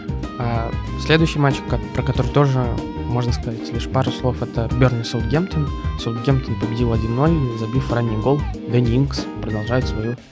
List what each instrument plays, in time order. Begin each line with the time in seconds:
0.08 fingered electric bass C2, hollow-body jazz guitar G#3 D#4 G4 A#4, kick, closed hi-hat, high conga
0.23 tonewheel organ G#3 A#3 D#4 G4, lead electric guitar D#5, muted fingered electric bass stroke, snare, closed hi-hat
0.40 fingered electric bass G#1, hollow-body jazz guitar G#3 D#4 G4 A#4, lead electric guitar C5
0.55 lead electric guitar B4, muted hollow-body jazz guitar stroke, kick, closed hi-hat, muted conga, low conga
0.72 fingered electric bass G#1, tenor saxophone G#4, muted hollow-body jazz guitar stroke, kick, snare, closed hi-hat
0.86 fingered electric bass C2, tonewheel organ G#3 A#3 D#4 G4, lead electric guitar C5, muted hollow-body jazz guitar stroke, closed hi-hat
1.05 hollow-body jazz guitar G#3 D#4 G4 C5
1.18 tenor saxophone G#4, muted hollow-body jazz guitar stroke, kick, closed hi-hat, muted conga
1.36 lead electric guitar A#4, muted hollow-body jazz guitar stroke, snare
1.50 tonewheel organ G#3 A#3 D#4 G#4, hollow-body jazz guitar G#3 D#4 G4 A#4, tenor saxophone G#4, muted fingered electric bass stroke, snare, closed hi-hat, muted conga, high conga
1.68 fingered electric bass G#1, kick, snare
1.83 lead electric guitar A#4, muted hollow-body jazz guitar stroke, open hi-hat, high conga, low conga
2.01 fingered electric bass C#2, hollow-body jazz guitar G#3 D#4 G4 A#4
2.15 fingered electric bass C2, tonewheel organ A#3 D4 D#4 G4, hollow-body jazz guitar A#3 D#4 G4 A#4, kick, closed hi-hat, muted conga, low conga
2.32 muted hollow-body jazz guitar stroke, snare
2.48 muted hollow-body jazz guitar stroke, closed hi-hat
2.64 fingered electric bass G2, hollow-body jazz guitar A#3 D#4 G4 A#4, kick, closed hi-hat, high conga
2.78 tonewheel organ A#3 D4 D#4 A#4, muted fingered electric bass stroke, muted hollow-body jazz guitar stroke, snare, closed hi-hat, muted conga
2.96 fingered electric bass D#2, hollow-body jazz guitar A#3 D#4 G4 A#4
3.10 muted hollow-body jazz guitar stroke, closed hi-hat, low conga
3.28 fingered electric bass D#2, tenor saxophone G4, muted hollow-body jazz guitar stroke, kick, snare, closed hi-hat
3.42 tonewheel organ A#3 D4 D#4 F#4, muted hollow-body jazz guitar stroke, closed hi-hat
3.50 tonewheel organ G4
3.60 hollow-body jazz guitar A#3 D#4 G4 C5, snare
3.74 tenor saxophone G4, muted fingered electric bass stroke, muted hollow-body jazz guitar stroke, kick, closed hi-hat
3.91 fingered electric bass G2, muted hollow-body jazz guitar stroke, snare
4.06 tonewheel organ A#3 D4 D#4 F#4, hollow-body jazz guitar A#3 D#4 G4 A#4, tenor saxophone G4, muted fingered electric bass stroke, snare, closed hi-hat, muted conga, high conga
4.14 tonewheel organ G4
4.23 fingered electric bass D#2
4.38 muted hollow-body jazz guitar stroke, open hi-hat, muted conga, high conga, low conga
4.56 fingered electric bass C#2, hollow-body jazz guitar A#3 D#4 G4 A#4
4.70 fingered electric bass C2, tonewheel organ A#3 D4 D#4 G4, hollow-body jazz guitar A#3 D#4 G4 A#4, lead electric guitar D#5, kick, closed hi-hat, low conga
4.87 lead electric guitar F5, muted hollow-body jazz guitar stroke, snare
5.02 lead electric guitar G5, muted hollow-body jazz guitar stroke, closed hi-hat, muted conga
5.20 fingered electric bass G2, hollow-body jazz guitar A#3 D#4 G4 A#4, kick, closed hi-hat, high conga
5.34 tonewheel organ A#3 D4 D#4 G4, lead electric guitar F5, muted fingered electric bass stroke, snare, closed hi-hat, muted conga
5.51 fingered electric bass D#2, hollow-body jazz guitar A#3 D#4 G4 A#4, lead electric guitar D#5
5.66 lead electric guitar C5, muted hollow-body jazz guitar stroke, kick, open hi-hat, muted conga, low conga
5.83 fingered electric bass D#2, tenor saxophone G4, muted hollow-body jazz guitar stroke, kick, snare, closed hi-hat
5.98 tonewheel organ A#3 C4 D#4 G4, lead electric guitar D#5, muted hollow-body jazz guitar stroke, closed hi-hat
6.15 hollow-body jazz guitar A#3 D#4 G4 C5
6.30 tenor saxophone G4, lead electric guitar D5, muted fingered electric bass stroke, muted hollow-body jazz guitar stroke, kick, closed hi-hat, muted conga
6.47 fingered electric bass G2, lead electric guitar B4, muted hollow-body jazz guitar stroke, snare
6.62 tonewheel organ A#2 D4 D#4 G4, hollow-body jazz guitar A#3 D#4 G4 A#4, tenor saxophone G4, muted fingered electric bass stroke, snare, closed hi-hat, muted conga, high conga
6.79 fingered electric bass D#2, kick, snare
6.94 lead electric guitar C5, muted hollow-body jazz guitar stroke, kick, open hi-hat, high conga, low conga
7.11 hollow-body jazz guitar A#3 D#4 G4 A#4
7.26 fingered electric bass F1, tonewheel organ G#3 A#3 D#4 G4, hollow-body jazz guitar G#3 D#4 G4 A#4, kick, closed hi-hat, tambourine, low conga
7.43 muted hollow-body jazz guitar stroke, snare
7.58 muted hollow-body jazz guitar stroke, closed hi-hat, tambourine, muted conga
7.75 fingered electric bass C2, hollow-body jazz guitar G#3 D#4 G4 A#4, kick, closed hi-hat, high conga
7.89 tonewheel organ G3 A#3 D#4 G4, muted hollow-body jazz guitar stroke, muted fingered electric bass stroke, snare, closed hi-hat, tambourine, muted conga
7.96 tonewheel organ G#3
8.07 fingered electric bass G#1, hollow-body jazz guitar G#3 D#4 G4 A#4
8.22 muted hollow-body jazz guitar stroke, closed hi-hat, tambourine, low conga
8.39 fingered electric bass G#1, tenor saxophone G4, muted hollow-body jazz guitar stroke, kick, snare, closed hi-hat
8.53 tonewheel organ G#3 A#3 D#4 A#4, muted hollow-body jazz guitar stroke, closed hi-hat, muted conga
8.70 hollow-body jazz guitar G#3 D#4 G4 C5, snare
8.85 tenor saxophone G4, muted hollow-body jazz guitar stroke, muted fingered electric bass stroke, kick, closed hi-hat, tambourine, muted conga
9.02 fingered electric bass C2, muted hollow-body jazz guitar stroke, snare
9.16 hollow-body jazz guitar G#3 D#4 G4 A#4, tonewheel organ G#3 A#3 D#4 G#4, tenor saxophone G#4, snare, closed hi-hat, tambourine, high conga
9.36 fingered electric bass G#1
9.49 lead electric guitar A#5, muted hollow-body jazz guitar stroke, open hi-hat, tambourine, muted conga, high conga, low conga
9.66 fingered electric bass F#1, hollow-body jazz guitar G#3 D#4 G4 A#4
9.81 fingered electric bass F1, tonewheel organ G#3 A#3 D#4 G4, hollow-body jazz guitar G#3 D#4 G4 A#4, lead electric guitar F5, kick, closed hi-hat, tambourine, muted conga, low conga
9.99 muted hollow-body jazz guitar stroke, snare
10.04 lead electric guitar G#5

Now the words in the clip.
А, следующий матч, про который тоже можно сказать лишь пару слов, это Берни Саутгемптон. Саутгемптон победил 1-0, забив ранний гол. Дэнни Инкс продолжает свою